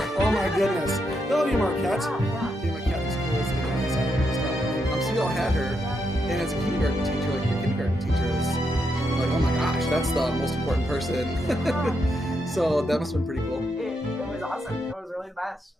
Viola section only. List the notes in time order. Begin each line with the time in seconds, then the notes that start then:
Already playing: A4
0.20 D4 G4
0.42 D4
0.87 D4
1.09 D4
1.54 D4
1.75 D4
2.20 D4
2.43 D4
2.87 G3 D#4
5.50 G3 D4
8.10 G3 E4
10.71 A3 C4
13.37 A4
13.60 A4
14.03 A4
14.25 A4
14.69 A4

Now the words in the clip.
Oh my goodness. Bellevue Marquette. Yeah, yeah, Getting my Catholic schools in Northeast Iowa mixed up. Um, so you all had her. yeah. And as a kindergarten teacher, like your kindergarten teacher is like, oh my gosh, that's the most important person. Yeah. so that must have been pretty cool. It it was awesome. It was really the best.